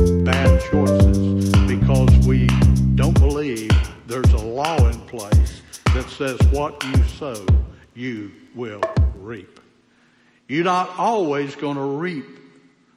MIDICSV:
0, 0, Header, 1, 4, 480
1, 0, Start_track
1, 0, Key_signature, -1, "major"
1, 0, Tempo, 540541
1, 884, Time_signature, 4, 2, 24, 8
1, 9423, End_track
2, 0, Start_track
2, 0, Title_t, "Felt piano"
2, 0, Program_c, 0, 0
2, 0, Note_on_c, 0, 69, 86
2, 396, Note_on_c, 0, 72, 90
2, 416, Note_off_c, 0, 69, 0
2, 763, Note_on_c, 0, 74, 76
2, 771, Note_off_c, 0, 72, 0
2, 875, Note_off_c, 0, 74, 0
2, 9423, End_track
3, 0, Start_track
3, 0, Title_t, "Fingered electric bass"
3, 0, Program_c, 1, 33
3, 0, Note_on_c, 1, 41, 89
3, 487, Note_off_c, 1, 41, 0
3, 649, Note_on_c, 1, 43, 75
3, 1569, Note_off_c, 1, 43, 0
3, 1610, Note_on_c, 1, 36, 80
3, 2770, Note_off_c, 1, 36, 0
3, 9423, End_track
4, 0, Start_track
4, 0, Title_t, "Drums"
4, 54, Note_on_c, 9, 82, 31
4, 143, Note_off_c, 9, 82, 0
4, 291, Note_on_c, 9, 26, 81
4, 294, Note_on_c, 9, 82, 58
4, 380, Note_off_c, 9, 26, 0
4, 383, Note_off_c, 9, 82, 0
4, 406, Note_on_c, 9, 36, 101
4, 415, Note_on_c, 9, 82, 52
4, 495, Note_off_c, 9, 36, 0
4, 504, Note_off_c, 9, 82, 0
4, 534, Note_on_c, 9, 82, 31
4, 622, Note_off_c, 9, 82, 0
4, 771, Note_on_c, 9, 82, 62
4, 860, Note_off_c, 9, 82, 0
4, 886, Note_on_c, 9, 36, 91
4, 894, Note_on_c, 9, 82, 50
4, 974, Note_off_c, 9, 36, 0
4, 983, Note_off_c, 9, 82, 0
4, 1011, Note_on_c, 9, 82, 34
4, 1100, Note_off_c, 9, 82, 0
4, 1253, Note_on_c, 9, 82, 28
4, 1292, Note_off_c, 9, 82, 0
4, 1292, Note_on_c, 9, 82, 38
4, 1330, Note_off_c, 9, 82, 0
4, 1330, Note_on_c, 9, 82, 50
4, 1366, Note_on_c, 9, 26, 76
4, 1366, Note_on_c, 9, 36, 99
4, 1369, Note_off_c, 9, 82, 0
4, 1369, Note_on_c, 9, 82, 53
4, 1455, Note_off_c, 9, 26, 0
4, 1455, Note_off_c, 9, 36, 0
4, 1458, Note_off_c, 9, 82, 0
4, 1491, Note_on_c, 9, 82, 27
4, 1580, Note_off_c, 9, 82, 0
4, 1733, Note_on_c, 9, 82, 59
4, 1822, Note_off_c, 9, 82, 0
4, 1846, Note_on_c, 9, 36, 105
4, 1853, Note_on_c, 9, 82, 54
4, 1935, Note_off_c, 9, 36, 0
4, 1942, Note_off_c, 9, 82, 0
4, 1972, Note_on_c, 9, 82, 32
4, 2061, Note_off_c, 9, 82, 0
4, 2211, Note_on_c, 9, 26, 73
4, 2213, Note_on_c, 9, 82, 65
4, 2300, Note_off_c, 9, 26, 0
4, 2302, Note_off_c, 9, 82, 0
4, 2325, Note_on_c, 9, 36, 100
4, 2332, Note_on_c, 9, 82, 54
4, 2414, Note_off_c, 9, 36, 0
4, 2421, Note_off_c, 9, 82, 0
4, 2452, Note_on_c, 9, 82, 32
4, 2541, Note_off_c, 9, 82, 0
4, 2692, Note_on_c, 9, 82, 59
4, 2780, Note_off_c, 9, 82, 0
4, 2805, Note_on_c, 9, 36, 97
4, 2809, Note_on_c, 9, 82, 51
4, 2894, Note_off_c, 9, 36, 0
4, 2898, Note_off_c, 9, 82, 0
4, 2933, Note_on_c, 9, 82, 32
4, 3021, Note_off_c, 9, 82, 0
4, 3169, Note_on_c, 9, 82, 64
4, 3258, Note_off_c, 9, 82, 0
4, 3286, Note_on_c, 9, 36, 94
4, 3287, Note_on_c, 9, 26, 70
4, 3290, Note_on_c, 9, 82, 51
4, 3374, Note_off_c, 9, 36, 0
4, 3376, Note_off_c, 9, 26, 0
4, 3378, Note_off_c, 9, 82, 0
4, 3411, Note_on_c, 9, 82, 28
4, 3500, Note_off_c, 9, 82, 0
4, 3652, Note_on_c, 9, 82, 55
4, 3741, Note_off_c, 9, 82, 0
4, 3764, Note_on_c, 9, 36, 98
4, 3770, Note_on_c, 9, 82, 54
4, 3853, Note_off_c, 9, 36, 0
4, 3859, Note_off_c, 9, 82, 0
4, 3889, Note_on_c, 9, 82, 28
4, 3978, Note_off_c, 9, 82, 0
4, 4127, Note_on_c, 9, 26, 68
4, 4129, Note_on_c, 9, 82, 58
4, 4216, Note_off_c, 9, 26, 0
4, 4218, Note_off_c, 9, 82, 0
4, 4245, Note_on_c, 9, 36, 93
4, 4249, Note_on_c, 9, 82, 49
4, 4334, Note_off_c, 9, 36, 0
4, 4337, Note_off_c, 9, 82, 0
4, 4372, Note_on_c, 9, 82, 31
4, 4461, Note_off_c, 9, 82, 0
4, 4613, Note_on_c, 9, 82, 60
4, 4701, Note_off_c, 9, 82, 0
4, 4725, Note_on_c, 9, 36, 95
4, 4732, Note_on_c, 9, 82, 52
4, 4814, Note_off_c, 9, 36, 0
4, 4821, Note_off_c, 9, 82, 0
4, 4853, Note_on_c, 9, 82, 30
4, 4942, Note_off_c, 9, 82, 0
4, 5093, Note_on_c, 9, 82, 62
4, 5182, Note_off_c, 9, 82, 0
4, 5206, Note_on_c, 9, 36, 91
4, 5211, Note_on_c, 9, 26, 72
4, 5213, Note_on_c, 9, 82, 49
4, 5294, Note_off_c, 9, 36, 0
4, 5299, Note_off_c, 9, 26, 0
4, 5302, Note_off_c, 9, 82, 0
4, 5331, Note_on_c, 9, 82, 25
4, 5420, Note_off_c, 9, 82, 0
4, 5573, Note_on_c, 9, 82, 54
4, 5662, Note_off_c, 9, 82, 0
4, 5686, Note_on_c, 9, 36, 99
4, 5693, Note_on_c, 9, 82, 51
4, 5774, Note_off_c, 9, 36, 0
4, 5782, Note_off_c, 9, 82, 0
4, 5811, Note_on_c, 9, 82, 28
4, 5900, Note_off_c, 9, 82, 0
4, 6047, Note_on_c, 9, 26, 67
4, 6050, Note_on_c, 9, 82, 61
4, 6136, Note_off_c, 9, 26, 0
4, 6139, Note_off_c, 9, 82, 0
4, 6164, Note_on_c, 9, 36, 94
4, 6170, Note_on_c, 9, 82, 52
4, 6253, Note_off_c, 9, 36, 0
4, 6259, Note_off_c, 9, 82, 0
4, 6290, Note_on_c, 9, 82, 27
4, 6379, Note_off_c, 9, 82, 0
4, 6527, Note_on_c, 9, 82, 52
4, 6616, Note_off_c, 9, 82, 0
4, 6644, Note_on_c, 9, 36, 88
4, 6732, Note_off_c, 9, 36, 0
4, 7838, Note_on_c, 9, 38, 57
4, 7927, Note_off_c, 9, 38, 0
4, 7961, Note_on_c, 9, 36, 64
4, 8050, Note_off_c, 9, 36, 0
4, 9423, End_track
0, 0, End_of_file